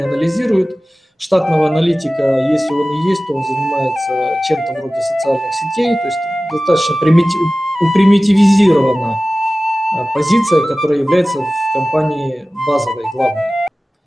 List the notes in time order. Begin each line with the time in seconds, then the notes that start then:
0.05 C5
1.41 G5
1.71 F5
1.89 D5
2.04 E5
2.69 B5
3.34 A5
3.96 G5
4.57 F5
4.74 D5
4.90 E5
5.23 A5
5.85 F5
6.50 D6
7.13 C6
7.75 B5
8.35 A5
8.66 B5
8.95 A5
10.16 C6
10.48 D6
10.64 E6
10.77 D6
11.08 C6
11.25 B5
11.38 A5
12.56 C6
12.86 B5
13.04 A5
13.18 G5
13.35 E5
13.49 F5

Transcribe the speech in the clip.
анализирует, штатного аналитика, если он и есть, то он занимается чем-то вроде социальных сетей, то есть достаточно примитив, упримитивизирована э, позиция, которая является в компании базовой, главной.